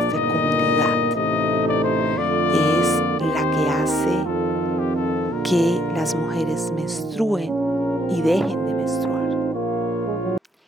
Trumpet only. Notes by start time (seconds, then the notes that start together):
Already playing: D5
0.14 D#5
1.15 D#5
1.68 D5
1.84 C5
2.18 D5
3.20 C5
3.89 A#4
4.24 A4
4.79 G4
4.96 A4
5.32 A#4
7.47 A#4
8.50 C5
9.54 C#5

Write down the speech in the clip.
fecundidad. Es la que hace que las mujeres menstruen y dejen de menstruar.